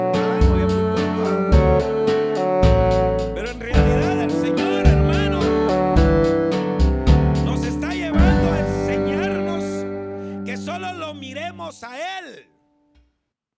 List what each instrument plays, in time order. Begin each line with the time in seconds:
Already playing: nylon-string guitar B2, tenor saxophone F#3, grand piano D4 A4 B4 F#5
0.13 nylon-string guitar F#3 A3 D4, tenor saxophone A3, cross-stick, closed hi-hat
0.41 fingered electric bass F#2, nylon-string guitar F#2, kick, closed hi-hat
0.69 closed hi-hat
0.96 nylon-string guitar F#3 A3 D4, cross-stick, closed hi-hat
1.25 tenor saxophone G3, closed hi-hat
1.48 fingered electric bass D2, nylon-string guitar D3 A3, tenor saxophone F#3, grand piano D4 A4 C5, kick, closed hi-hat
1.53 nylon-string guitar C4 F#4, grand piano F#5
1.79 tenor saxophone A3, closed hi-hat
2.07 nylon-string guitar A3 C4 F#4, cross-stick, closed hi-hat
2.35 tenor saxophone F#3, closed hi-hat
2.62 fingered electric bass A1, nylon-string guitar A2 A3 C4 F#4, kick, cross-stick, closed hi-hat
2.91 closed hi-hat
3.18 closed hi-hat
3.46 closed hi-hat
3.70 fingered electric bass G1, nylon-string guitar G2 F#3 B3 D4, grand piano D4 G5, kick, cross-stick, closed hi-hat
3.74 tenor saxophone D3, grand piano B4 F#5
4.02 closed hi-hat
4.29 tenor saxophone E3, closed hi-hat
4.57 tenor saxophone G3, nylon-string guitar B3 D4, cross-stick, closed hi-hat
4.85 fingered electric bass D2, nylon-string guitar D3, kick, closed hi-hat
5.13 closed hi-hat
5.40 nylon-string guitar F#3 B3 D4, tenor saxophone A3, cross-stick, closed hi-hat
5.68 tenor saxophone F#3, closed hi-hat
5.93 fingered electric bass G1, nylon-string guitar G2, tenor saxophone E3, grand piano D4 G5, kick, closed hi-hat
5.97 grand piano B4 F#5
6.24 closed hi-hat
6.51 tenor saxophone D3, nylon-string guitar F#3 B3 D4, cross-stick, closed hi-hat
6.79 tenor saxophone C3, kick, closed hi-hat
7.07 fingered electric bass D2, nylon-string guitar D3 F#3 B3 D4, kick, cross-stick, closed hi-hat
7.35 closed hi-hat
7.63 closed hi-hat
7.91 closed hi-hat
8.12 nylon-string guitar G2, grand piano D4
8.16 fingered electric bass G1, nylon-string guitar F#3, grand piano B4 G5, kick, floor tom, open hi-hat
8.21 tenor saxophone G3, nylon-string guitar B3, grand piano F#5
8.29 nylon-string guitar D4